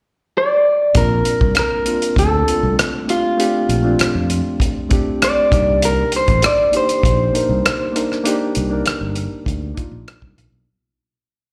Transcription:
0.38 0.97 D5 medium
0.94 1.20 A#1 medium
0.94 1.73 A#3 medium
0.94 1.74 C4 medium
0.94 1.74 D4 medium
0.94 1.75 F4 medium
0.94 1.53 A#4 medium
0.94 kick loud
0.94 closed hi-hat medium
1.25 closed hi-hat medium
1.41 1.54 C2 medium
1.41 kick medium
1.55 cross-stick medium
1.55 closed hi-hat medium
1.59 2.19 A#4 medium
1.85 2.38 A#3 medium
1.85 2.39 C4 medium
1.85 2.39 D4 medium
1.85 2.40 F4 medium
1.85 closed hi-hat medium
2.02 closed hi-hat medium
2.16 2.42 D2 medium
2.16 2.75 A4 medium
2.16 kick medium
2.16 closed hi-hat medium
2.46 2.99 A3 medium
2.46 2.99 C4 soft
2.46 3.00 D4 soft
2.46 3.01 F4 medium
2.46 closed hi-hat medium
2.63 2.76 C2 medium
2.79 cross-stick loud
2.79 closed hi-hat medium
3.06 3.33 A3 medium
3.06 3.34 C4 soft
3.06 3.34 D4 soft
3.06 3.35 G4 medium
3.06 closed hi-hat medium
3.10 4.88 F4 medium
3.37 3.77 A3 medium
3.37 3.77 C4 medium
3.37 3.78 D4 medium
3.37 3.79 G4 medium
3.37 closed hi-hat medium
3.69 3.94 A#1 medium
3.69 closed hi-hat medium
3.82 4.75 A3 medium
3.82 4.76 C4 medium
3.82 4.76 D4 medium
3.82 4.77 F4 medium
3.99 muted fingered electric bass stroke soft
3.99 cross-stick loud
3.99 closed hi-hat medium
4.15 4.40 F2 medium
4.30 closed hi-hat medium
4.60 kick medium
4.60 closed hi-hat medium
4.89 5.51 A3 medium
4.89 5.51 C4 medium
4.89 5.50 D4 medium
4.89 5.52 G4 medium
4.89 kick medium
4.89 closed hi-hat medium
5.22 5.85 D5 loud
5.22 cross-stick medium
5.22 closed hi-hat medium
5.50 6.03 C2 medium
5.50 6.56 A#3 medium
5.50 6.56 D4 medium
5.50 6.56 D#4 medium
5.50 6.57 G4 medium
5.50 kick loud
5.50 closed hi-hat medium
5.82 6.12 A#4 medium
5.82 closed hi-hat loud
6.12 closed hi-hat medium
6.16 6.46 C5 medium
6.28 6.41 A1 medium
6.28 kick medium
6.28 closed hi-hat soft
6.42 6.76 D5 medium
6.42 cross-stick loud
6.42 closed hi-hat medium
6.72 7.25 A#3 medium
6.72 7.25 D4 medium
6.72 7.26 D#4 medium
6.72 7.26 G4 medium
6.72 closed hi-hat medium
6.77 10.05 C5 medium
6.89 closed hi-hat medium
7.03 7.29 A#1 medium
7.03 kick medium
7.03 closed hi-hat medium
7.32 7.85 A#3 medium
7.32 7.86 D4 soft
7.32 7.86 D#4 medium
7.32 7.87 A#4 medium
7.32 closed hi-hat medium
7.49 7.62 C2 medium
7.66 cross-stick medium
7.66 closed hi-hat medium
7.92 8.20 A#3 medium
7.92 8.20 D4 medium
7.92 8.21 D#4 medium
7.92 8.21 A#4 medium
7.92 closed hi-hat medium
8.12 cross-stick soft
8.24 8.64 A#3 medium
8.24 8.64 D4 medium
8.24 8.65 D#4 medium
8.24 8.65 G4 loud
8.24 closed hi-hat medium
8.55 8.81 C2 medium
8.55 closed hi-hat medium
8.70 9.61 A#3 medium
8.70 9.62 D4 medium
8.70 9.62 D#4 medium
8.70 9.63 A#4 medium
8.86 muted fingered electric bass stroke soft
8.86 cross-stick loud
8.86 closed hi-hat medium
9.01 9.26 G1 medium
9.15 closed hi-hat medium
9.46 9.71 D2 medium
9.46 kick medium
9.46 closed hi-hat medium
9.74 10.54 A#3 medium
9.74 10.54 D4 medium
9.74 10.55 D#4 medium
9.74 10.55 F4 medium
9.74 kick medium
9.74 closed hi-hat medium
9.92 10.04 A#1 medium
10.08 cross-stick loud
10.08 closed hi-hat medium
10.22 10.35 C2 medium
10.22 kick medium
10.38 10.50 A#1 medium
10.38 closed hi-hat medium
10.52 10.65 B1 medium

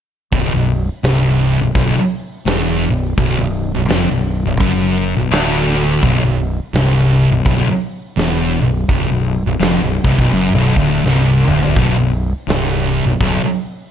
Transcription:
0.33 0.53 B0 medium
0.33 0.53 B1 loud
0.33 kick loud
0.33 open hi-hat medium
0.54 0.87 B0 medium
0.54 0.85 B1 medium
1.03 1.57 C1 medium
1.03 1.61 C2 loud
1.03 snare loud
1.03 open hi-hat medium
1.62 1.74 B0 medium
1.62 1.74 B1 medium
1.75 1.95 B0 medium
1.75 1.96 B1 loud
1.75 kick loud
1.75 open hi-hat medium
1.97 muted fingered electric bass stroke soft
1.97 muted distorted electric guitar stroke medium
2.46 2.87 E1 medium
2.46 2.89 E2 loud
2.46 snare loud
2.46 open hi-hat medium
2.90 3.16 B0 medium
2.90 3.12 B1 medium
3.17 3.38 B0 loud
3.17 3.38 B1 loud
3.17 kick loud
3.17 open hi-hat medium
3.39 3.73 B0 medium
3.39 3.69 B1 medium
3.74 3.88 B0 medium
3.74 3.88 B1 medium
3.88 4.09 F1 medium
3.88 4.09 F2 loud
3.88 snare loud
3.88 open hi-hat medium
4.11 4.44 B0 medium
4.11 4.41 B1 medium
4.45 4.60 B0 medium
4.45 4.60 B1 medium
4.60 5.14 F#1 medium
4.60 5.16 F#2 loud
4.60 kick loud
4.60 open hi-hat soft
5.17 5.31 B0 medium
5.17 5.31 B1 medium
5.31 5.99 D1 medium
5.31 6.02 D2 medium
5.31 snare loud
5.31 open hi-hat medium
6.03 6.23 B0 loud
6.03 6.23 B1 loud
6.03 kick loud
6.03 open hi-hat medium
6.24 6.58 B0 medium
6.24 6.55 B1 medium
6.73 7.27 C1 medium
6.73 7.32 C2 loud
6.73 snare loud
6.73 open hi-hat medium
7.31 7.44 B0 medium
7.31 7.46 B1 medium
7.45 7.66 B0 medium
7.45 7.67 B1 loud
7.45 kick loud
7.45 open hi-hat medium
7.68 muted fingered electric bass stroke soft
7.68 muted distorted electric guitar stroke medium
8.17 8.58 E1 medium
8.17 8.60 E2 loud
8.17 snare loud
8.17 open hi-hat medium
8.61 8.87 B0 medium
8.61 8.84 B1 medium
8.88 9.09 B0 medium
8.88 9.10 B1 loud
8.88 kick loud
8.88 open hi-hat medium
9.10 9.44 B0 medium
9.10 9.41 B1 medium
9.47 9.59 B0 medium
9.47 9.60 B1 medium
9.60 9.80 F1 loud
9.60 9.81 F2 loud
9.60 snare loud
9.60 open hi-hat medium
9.82 10.03 B0 medium
9.82 10.04 B1 medium
10.04 10.17 C1 medium
10.04 10.17 C2 loud
10.04 kick loud
10.18 10.31 B0 medium
10.18 10.31 B1 medium
10.18 kick loud
10.32 10.52 F#1 medium
10.32 10.54 F#2 loud
10.32 open hi-hat medium
10.53 10.74 B0 medium
10.53 10.75 B1 medium
10.76 11.02 D1 medium
10.76 11.04 D2 loud
10.76 kick loud
11.04 11.45 C1 medium
11.04 11.47 C2 loud
11.04 snare medium
11.48 11.74 D1 medium
11.48 11.76 D2 medium
11.48 mid tom medium
11.62 floor tom medium
11.76 11.97 B0 loud
11.76 11.97 B1 loud
11.76 kick loud
11.76 open hi-hat medium
11.97 12.31 B0 medium
11.97 12.29 B1 medium
12.48 13.02 C1 medium
12.48 13.05 C2 loud
12.48 snare loud
12.48 open hi-hat medium
13.05 13.19 B0 medium
13.05 13.19 B1 medium
13.20 13.41 B0 medium
13.20 13.41 B1 loud
13.20 kick loud
13.20 open hi-hat medium
13.43 muted fingered electric bass stroke soft
13.43 muted distorted electric guitar stroke medium

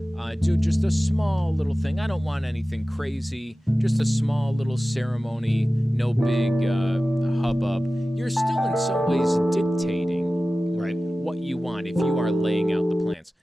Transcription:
0.41 3.26 F2 medium
0.41 3.27 D#3 medium
0.41 3.27 A3 medium
3.67 4.71 A#2 medium
3.67 4.71 D3 soft
3.67 4.72 A3 medium
5.47 5.80 A#2 soft
5.47 5.80 D3 soft
5.47 5.80 A3 medium
6.17 9.03 C3 medium
6.17 9.04 A#3 medium
6.17 9.05 E4 medium
6.23 8.34 D5 medium
8.37 8.57 E5 medium
8.37 8.56 A5 medium
8.58 8.72 D5 medium
8.58 8.72 G5 medium
8.73 8.93 A#4 medium
8.73 8.93 E5 medium
8.94 9.18 A4 medium
8.94 9.28 D5 medium
9.07 11.93 F3 medium
9.07 11.94 C4 medium
9.07 11.95 E4 medium
9.12 9.18 G#4 medium
9.19 11.99 A4 medium
11.96 13.14 F3 medium
11.96 13.14 D#4 medium
11.96 13.14 G4 medium
12.01 13.14 A4 medium

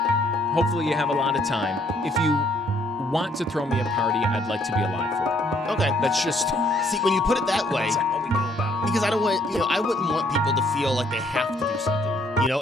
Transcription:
0.00 0.22 A#2 medium
0.00 0.80 D#3 medium
0.00 1.38 A#3 medium
0.00 0.13 F#5 medium
0.00 0.33 G#5 medium
0.05 0.60 A#5 medium
0.05 tabla na medium
0.05 tabla ge medium
0.23 2.53 A#2 medium
0.33 0.86 G#5 medium
0.61 1.12 A#5 medium
0.61 tabla tin medium
0.61 tabla ge medium
0.81 3.11 D#3 medium
0.86 1.38 G#5 medium
1.12 2.14 A#5 medium
1.12 tabla te medium
1.26 tabla te medium
1.38 1.95 A#3 medium
1.38 1.88 G#5 medium
1.38 tabla ke medium
1.50 tabla te medium
1.62 3.76 F#5 medium
1.62 tabla te medium
1.77 tabla te medium
1.89 3.70 G#5 medium
1.89 tabla ke medium
1.95 3.68 A#3 medium
2.03 tabla te medium
2.15 3.85 A#5 medium
2.15 tabla na medium
2.15 tabla ge medium
2.54 4.84 A#2 medium
2.68 tabla tin medium
2.68 tabla ge medium
3.12 5.41 D#3 medium
3.21 tabla te medium
3.34 tabla te medium
3.47 tabla ke medium
3.59 tabla te medium
3.68 4.27 A#3 medium
3.68 3.98 G#5 loud
3.72 tabla tin medium
3.72 tabla ge medium
3.86 4.34 A#5 medium
3.98 4.23 G#5 medium
4.10 4.72 F#5 medium
4.23 4.60 G#5 medium
4.23 tabla na medium
4.23 tabla ge medium
4.27 5.99 A#3 medium
4.35 4.81 A#5 medium
4.50 tabla te medium
4.61 4.84 G#5 medium
4.72 5.11 F#5 medium
4.72 tabla tin medium
4.72 tabla ge medium
4.81 7.12 A#2 medium
4.81 5.65 G#5 medium
4.81 4.98 A#5 medium
4.99 5.78 A#5 medium
4.99 tabla na medium
5.12 5.39 F#5 medium
5.26 5.51 D#5 medium
5.26 tabla te medium
5.39 7.70 D#3 medium
5.39 6.03 F#5 medium
5.39 tabla te medium
5.52 7.90 D#5 medium
5.52 tabla ke medium
5.65 5.90 G#5 medium
5.65 tabla te medium
5.78 6.30 A#5 medium
5.78 tabla tin medium
5.78 tabla ge medium
5.90 6.17 G#5 medium
5.99 6.57 A#3 medium
6.04 8.17 F#5 medium
6.18 6.40 G#5 medium
6.28 6.53 A#5 medium
6.28 tabla te medium
6.41 7.54 G#5 medium
6.53 7.79 A#5 medium
6.53 tabla te medium
6.57 8.28 A#3 medium
6.79 tabla tin medium
7.03 8.34 C#6 medium
7.12 9.41 A#2 medium
7.29 8.58 D#6 medium
7.29 tabla te medium
7.42 tabla te medium
7.54 8.83 G#5 medium
7.54 tabla ke medium
7.67 9.96 D#3 medium
7.67 tabla te medium
7.80 9.10 A#5 medium
7.80 tabla tin medium
8.28 8.84 A#3 medium
8.28 tabla na medium
8.28 tabla ge medium
8.35 9.60 C#6 medium
8.58 9.84 D#6 medium
8.58 tabla ge medium
8.82 10.91 A#3 medium
8.82 10.09 G#5 medium
8.82 tabla tin medium
8.82 tabla ge medium
9.10 10.35 A#5 medium
9.33 tabla te medium
9.41 12.04 A#2 medium
9.41 tabla te medium
9.58 11.28 C#6 medium
9.58 tabla ke medium
9.71 tabla te medium
9.84 11.41 D#6 medium
9.84 tabla te medium
9.96 10.36 D#3 medium
9.96 tabla te medium
10.10 12.08 G#5 medium
10.10 tabla ke medium
10.23 tabla te medium
10.35 12.47 D#3 medium
10.35 12.22 A#5 medium
10.35 tabla na loud
10.35 tabla ge medium
10.86 tabla tin medium
10.86 tabla ge medium
10.91 11.49 A#3 medium
11.11 tabla na medium
11.35 11.86 D#5 loud
11.35 tabla te medium
11.49 12.47 A#3 medium
11.49 tabla te medium
11.62 12.47 C#5 medium
11.62 tabla ke medium
11.75 tabla te medium
11.86 12.47 D#5 loud
11.86 tabla tin medium
11.86 tabla ge medium
12.04 12.47 A#2 medium
12.36 12.47 A#4 loud
12.36 tabla na medium
12.36 tabla ge medium

